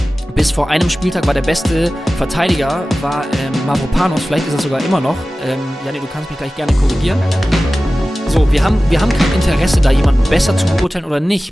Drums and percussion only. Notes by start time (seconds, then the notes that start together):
0.18 closed hi-hat
0.39 kick, snare, closed hi-hat
0.81 kick, snare, closed hi-hat
1.02 closed hi-hat
1.23 kick, snare, closed hi-hat
1.44 closed hi-hat
1.55 closed hi-hat
1.65 kick, snare, closed hi-hat
1.86 closed hi-hat
2.07 kick, snare, closed hi-hat
2.49 kick, snare, closed hi-hat
2.70 closed hi-hat
2.91 kick, snare, closed hi-hat
3.12 closed hi-hat
3.23 closed hi-hat
3.33 kick, snare, closed hi-hat
3.54 snare, closed hi-hat
3.75 kick, snare, closed hi-hat
3.96 snare
4.17 kick, snare, closed hi-hat
4.38 snare, closed hi-hat
4.59 kick, snare, closed hi-hat
4.80 snare, closed hi-hat
4.91 closed hi-hat
6.69 kick, crash
6.90 closed hi-hat
7.32 closed hi-hat
7.43 finger snap, closed hi-hat
7.53 snare, clap
7.73 finger snap, closed hi-hat
8.15 closed hi-hat
8.36 kick
8.57 closed hi-hat
8.69 kick
8.99 closed hi-hat
9.11 finger snap, closed hi-hat
9.20 snare, clap
9.32 finger snap
9.41 closed hi-hat
9.73 kick
9.83 closed hi-hat
10.04 kick
10.25 closed hi-hat
10.67 closed hi-hat
10.78 finger snap, closed hi-hat